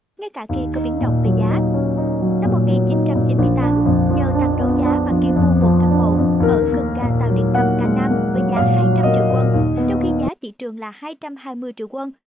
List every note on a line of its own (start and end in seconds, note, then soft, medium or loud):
0.49 3.35 D#2 soft
0.75 1.15 D#4 soft
1.00 1.40 A#2 soft
1.25 1.64 F#3 soft
1.50 1.88 D#4 soft
1.74 1.98 C#4 soft
1.97 2.36 D#4 soft
2.22 2.60 F#3 soft
2.45 2.83 A#2 soft
2.69 3.07 F#3 soft
2.91 3.29 D#4 soft
3.15 3.39 A#2 soft
3.38 6.41 A#1 soft
3.62 4.00 D4 soft
3.86 4.25 F2 soft
4.10 4.49 F3 soft
4.35 4.74 D4 soft
4.60 4.84 B3 soft
4.85 5.26 D4 soft
5.10 5.52 F3 soft
5.36 5.80 F2 soft
5.63 6.07 F3 soft
5.91 6.35 D4 soft
6.18 6.45 F2 soft
6.40 9.47 D#2 soft
6.40 7.57 A#4 soft
6.72 7.19 A#3 soft
7.01 7.47 A#2 soft
7.30 7.74 F#3 soft
7.55 7.99 A#3 soft
7.55 8.57 F#5 soft
7.84 8.09 G#3 soft
8.10 8.49 A#3 soft
8.34 8.73 F#3 soft
8.56 8.96 A#2 soft
8.56 9.05 F5 medium
8.82 9.20 F#3 soft
9.03 9.44 A#3 soft
9.03 10.29 D#5 medium
9.30 9.54 A#2 soft
9.54 10.29 D#2 soft
9.77 10.16 B3 soft
10.01 10.29 D#3 soft